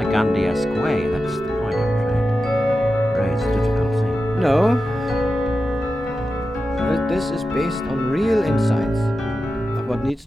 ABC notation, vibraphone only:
X:1
M:7/8
L:1/8
Q:1/4=125
K:D
V:1 name="Vibraphone"
A2 B A2 G A | B3 c3 B | A6- A | B6- B |
F6- F | G3 F G2 z |]